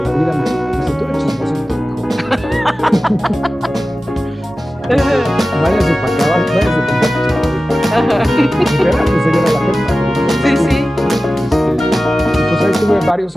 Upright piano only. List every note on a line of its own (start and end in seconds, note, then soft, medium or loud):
0.04 0.69 B2 medium
0.04 0.30 B3 medium
0.04 0.30 D#4 medium
0.04 0.30 F#4 medium
0.04 0.30 B4 medium
0.39 0.66 B3 medium
0.39 0.66 D#4 medium
0.39 0.67 F#4 medium
0.39 0.67 B4 medium
0.79 0.87 B3 medium
0.79 0.87 D#4 medium
0.79 0.87 F#4 medium
0.79 0.87 C#5 medium
0.87 1.51 D#3 medium
1.13 1.27 C#4 medium
1.13 1.27 D#4 medium
1.13 1.27 G4 medium
1.13 1.28 A#4 medium
1.41 1.61 C#4 medium
1.41 1.61 D#4 medium
1.41 1.61 G4 medium
1.41 1.61 A#4 medium
1.69 2.33 B2 medium
1.69 1.95 B3 medium
1.69 1.95 D#4 medium
1.69 1.95 G#4 medium
1.69 1.95 B4 medium
2.03 2.31 B3 medium
2.03 2.31 D#4 medium
2.03 2.31 G#4 medium
2.03 2.31 B4 medium
2.43 2.63 B3 medium
2.43 2.63 D#4 medium
2.43 2.63 G#4 medium
2.43 2.63 C#5 medium
2.79 2.92 B3 medium
2.79 2.92 D#4 medium
2.79 2.92 G#4 medium
2.79 2.92 A#4 medium
2.93 3.19 C#5 soft
2.93 3.18 F#5 medium
3.19 3.58 D#5 soft
3.19 3.58 G#5 medium
3.33 3.97 C#3 medium
3.33 3.59 C#4 medium
3.33 3.59 F4 medium
3.33 3.59 G#4 medium
3.33 3.59 C#5 medium
3.67 3.95 C#4 medium
3.67 3.95 F4 medium
3.67 3.95 G#4 medium
3.67 3.95 C#5 medium
4.07 4.27 C#4 medium
4.07 4.28 F4 medium
4.07 4.27 G#4 medium
4.07 4.27 C#5 medium
4.42 4.56 F5 soft
4.42 4.56 A#5 medium
4.57 4.83 D#5 soft
4.57 4.82 G#5 medium
4.83 5.23 B4 soft
4.83 5.22 F5 medium
4.98 5.15 A#3 medium
4.98 5.15 C#4 medium
4.98 5.15 F#4 medium
4.98 5.15 A#4 medium
4.98 5.15 C#5 medium
5.25 5.38 A#3 medium
5.25 5.38 C#4 medium
5.25 5.39 F#4 medium
5.25 5.38 A#4 medium
5.25 5.38 D#5 medium
5.52 5.67 A#3 medium
5.52 5.68 C#4 medium
5.52 5.68 F#4 medium
5.52 5.68 A#4 medium
5.52 5.67 D#5 medium
5.72 5.91 A#3 medium
5.72 5.91 C#4 medium
5.72 5.91 F#4 medium
5.72 5.92 A#4 medium
5.72 5.91 D#5 medium
6.06 6.20 A#3 medium
6.06 6.20 C#4 medium
6.06 6.20 F#4 medium
6.06 6.20 A#4 medium
6.06 6.20 C#5 medium
6.34 6.54 A#3 medium
6.34 6.54 C#4 medium
6.34 6.54 F#4 medium
6.34 6.54 A#4 medium
6.34 6.54 D#5 medium
6.61 7.25 B2 medium
6.61 6.78 B3 medium
6.61 6.78 D#4 medium
6.61 6.78 F#4 medium
6.61 6.79 B4 medium
6.61 6.78 D#5 medium
6.88 7.02 B3 medium
6.88 7.02 D#4 medium
6.88 7.02 F#4 medium
6.88 7.02 B4 medium
6.88 7.02 D#5 medium
7.15 7.31 B3 medium
7.15 7.31 D#4 medium
7.15 7.31 F#4 medium
7.15 7.31 B4 medium
7.15 7.31 D#5 medium
7.36 7.43 B3 medium
7.36 7.43 D#4 medium
7.36 7.43 F#4 medium
7.36 7.43 B4 medium
7.36 7.43 D#5 medium
7.43 8.07 D#3 medium
7.69 7.83 A#3 medium
7.69 7.83 C#4 medium
7.69 7.83 D#4 medium
7.69 7.83 G4 medium
7.69 7.83 A#4 medium
7.96 8.17 A#3 medium
7.96 8.17 C#4 medium
7.96 8.17 D#4 medium
7.96 8.17 G4 medium
7.96 8.17 A#4 medium
8.24 8.88 B2 medium
8.24 8.42 G#3 medium
8.24 8.42 B3 medium
8.24 8.42 D#4 medium
8.24 8.42 G#4 medium
8.24 8.42 B4 medium
8.51 8.65 G#3 medium
8.51 8.65 B3 medium
8.51 8.65 D#4 medium
8.51 8.65 G#4 medium
8.51 8.65 B4 medium
8.79 8.94 G#3 medium
8.79 8.94 B3 medium
8.79 8.94 D#4 medium
8.79 8.94 G#4 medium
8.79 8.95 A#4 medium
8.99 9.19 G#3 medium
8.99 9.19 B3 medium
8.99 9.19 D#4 medium
8.99 9.19 G#4 medium
8.99 9.19 B4 medium
9.33 9.47 G#3 medium
9.33 9.47 B3 medium
9.33 9.47 D#4 medium
9.33 9.47 G#4 medium
9.33 9.47 A#4 medium
9.61 9.81 G#3 medium
9.61 9.81 B3 medium
9.61 9.81 D#4 medium
9.61 9.81 G#4 medium
9.61 9.81 B4 medium
9.89 10.52 C#3 medium
9.89 10.06 G#3 medium
9.89 10.06 C#4 medium
9.89 10.06 F4 medium
9.89 10.06 G#4 medium
9.89 10.06 C#5 medium
10.16 10.29 G#3 medium
10.16 10.29 C#4 medium
10.16 10.29 F4 medium
10.16 10.29 G#4 medium
10.16 10.29 A#4 medium
10.43 10.58 G#3 medium
10.43 10.58 C#4 medium
10.43 10.58 F4 medium
10.43 10.58 G#4 medium
10.43 10.58 C#5 loud
10.64 10.83 G#3 medium
10.64 10.83 C#4 medium
10.64 10.83 F4 medium
10.64 10.83 G#4 medium
10.64 10.83 C#5 medium
10.97 11.11 G#3 medium
10.97 11.11 C#4 medium
10.97 11.10 F4 medium
10.97 11.11 G#4 medium
10.97 11.11 A#4 medium
11.24 11.44 G#3 medium
11.24 11.44 C#4 medium
11.24 11.44 F4 medium
11.24 11.44 G#4 medium
11.24 11.44 C#5 medium
11.51 12.15 D#3 medium
11.51 11.69 A#3 medium
11.51 11.69 D#4 medium
11.51 11.69 F#4 medium
11.51 11.69 A#4 medium
11.51 11.69 D#5 loud
11.78 11.92 A#3 medium
11.78 11.92 D#4 medium
11.78 11.92 F#4 medium
11.78 11.92 A#4 medium
11.78 11.92 D#5 medium
12.05 12.21 A#3 medium
12.05 12.21 D#4 medium
12.05 12.21 F#4 medium
12.05 12.21 A#4 medium
12.05 12.21 D#5 medium
12.25 12.45 A#3 medium
12.25 12.45 D#4 medium
12.25 12.45 F#4 medium
12.25 12.45 A#4 medium
12.25 12.45 D#5 medium
12.60 12.74 A#3 medium
12.60 12.74 D#4 medium
12.60 12.74 F#4 medium
12.60 12.74 A#4 medium
12.60 12.74 D#5 medium
12.88 13.08 A#3 medium
12.88 13.08 D#4 medium
12.88 13.08 F#4 medium
12.88 13.08 A#4 medium
12.88 13.08 F5 medium